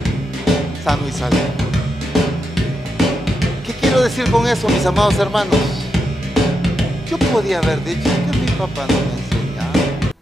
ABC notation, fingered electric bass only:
X:1
M:4/4
L:1/8
Q:"Swing" 1/4=142
K:Am
V:1 name="Fingered electric bass" clef=bass
C,,2 E,,2 A,,, ^C,, B,,, A,,, | D,,2 E,,2 C,, A,,, _A,,,2 | G,,,2 A,,,2 B,,, A,,, _D,,2 | C,,2 B,,,2 D,, C,, _B,,,2 |
A,,,2 C,,2 C,, D,, _B,,,2 | A,,,2 _C,,2 =C,, E,, _A,,,2 |]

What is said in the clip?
sano y salvo. ¿Qué quiero decir con eso, mis amados hermanos? Yo podía haber dicho, es que mi papá no me enseñaba,